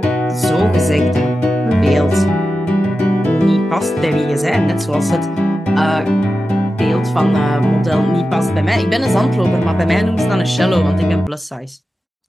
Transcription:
\new Staff \with { instrumentName = "Nylon-string guitar" } { \time 4/4 \key b \phrygian \tempo 4 = 106 << { <b dis' fis'>8 r16 <b dis' fis'>8 <b dis' fis'>8 <b dis' fis'>16 <b dis' fis'>16 r16 <b dis' fis'>8 r16 <b dis' fis'>8 <g d' fis'>16~ | <g d' fis'>8. <g d' fis'>8 <g d' fis'>8 <b e' a'>4 <b e' a'>8 <b e' a'>8. | <g cis' e'>8 r16 <g cis' e'>8. <g cis' e'>16 r16 <g c' d'>8. <g c' d'>8. <g c' d'>16 r16 | <g a e'>8 r16 <g a e'>8. <g a e'>16 r16 <g a e'>8 r16 <g a e'>8. <g a e'>8 |
<fis a dis'>8 r16 <fis a dis'>8. <fis a dis'>16 r16 <fis a dis'>8 r16 <fis a dis'>8. <fis a dis'>16 r16 | } \\ { b,4 fis,4 b,4 fis,4 | e4 b,4 g4 d4 | a,4 e4 a,4 a,4 | b,4 b,4 c4 g,4 |
b,4 fis,4 b,4 fis,4 | } >> }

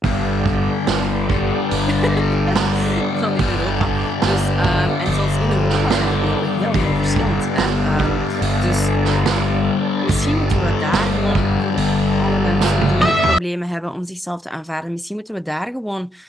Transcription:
<<
  \new Staff \with { instrumentName = "Lead electric guitar" } { \time 4/4 \key g \major \tempo 4 = 72 r1 | r1 | r1 | r2. r8 e''8 | }
  \new Staff \with { instrumentName = "Tonewheel organ" } { \time 4/4 \key g \major << { <b d' d''>1~ | <b d' d''>1~ | <b d' d''>1~ | <b d' d''>1 | } \\ { g'1~ | g'1 | a'1~ | a'1 | } >> }
  \new Staff \with { instrumentName = "Distorted electric guitar" } { \clef bass \time 4/4 \key g \major <g, d g>4. <g, d g>4. <g, d g>4 | <g, d g>4. <g, d g>4. <g, d g>4 | <g, d g>4. <g, d g>4. <g, d g>4 | <g, d g>4. <g, d g>4. <g, d g>4 | }
  \new Staff \with { instrumentName = "Fingered electric bass" } { \clef bass \time 4/4 \key g \major g,,4 g,,4 g,,2 | g,,4 g,,4 g,,2 | g,,4 g,,4 g,,2 | g,,4 g,,4 g,,2 | }
  \new DrumStaff \with { instrumentName = "Drums" } \drummode { \time 4/4 <hho bd>8 bd8 <hho sn>8 bd8 hho4 <hho sn>4 | <hho bd>8 bd8 <hho sn>8 bd8 hho8. sn16 <hho sn>4 | <hho bd>8 bd8 <hho sn>8 bd8 hho8. sn16 <hho sn>4 | <hho bd>8 bd8 <hho sn>8 bd8 hho4 sn16 tommh16 toml16 tomfh16 | }
>>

